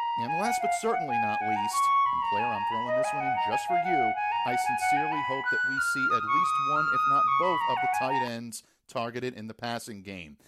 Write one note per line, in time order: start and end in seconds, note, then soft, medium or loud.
0.00 0.26 A#5 medium
0.27 0.43 G#5 medium
0.44 0.59 F#5 medium
0.60 0.75 F5 medium
0.92 0.98 F#5 medium
1.09 1.43 G#5 medium
1.41 1.58 F#5 medium
1.56 1.72 A#5 medium
1.73 2.07 C#6 medium
2.06 2.24 B5 medium
2.22 2.41 A#5 medium
2.39 2.57 G#5 medium
2.55 2.73 A#5 medium
2.72 2.87 B5 medium
2.87 3.06 D#5 medium
3.04 3.22 G#5 medium
3.20 3.36 F#5 medium
3.36 3.51 A#5 medium
3.52 3.58 G#5 medium
3.69 3.84 F5 medium
3.84 4.15 F#5 medium
4.16 4.33 G#5 medium
4.32 4.49 A#5 medium
4.48 4.64 F#5 medium
4.65 4.80 G#5 medium
4.80 4.98 F#5 medium
4.97 5.14 G#5 medium
5.12 5.45 B5 medium
5.45 5.79 F#6 medium
5.78 6.09 F6 medium
6.10 6.16 D#6 medium
6.27 6.45 C#6 medium
6.44 6.78 D#6 medium
6.76 6.93 F6 medium
6.94 7.29 D#6 medium
7.28 7.44 C#6 medium
7.43 7.62 B5 medium
7.61 7.78 A#5 medium
7.77 7.95 F#5 medium
7.93 8.08 G#5 medium
8.09 8.25 A#5 medium